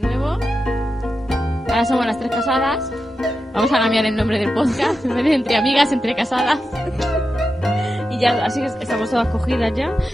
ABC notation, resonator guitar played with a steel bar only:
X:1
M:4/4
L:1/8
Q:"Swing" 1/4=95
K:Ab
V:1 name="Resonator guitar played with a steel bar"
z a2 z g f2 _f- | _f2 c =e4 z | z a3 g f e f | _g2 g2 e3 z |]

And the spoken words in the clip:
nuevo. Ahora somos las tres casadas. Vamos a cambiar el nombre del podcast. Entre amigas, entre casadas. Y ya, así que estamos todas cogidas ya.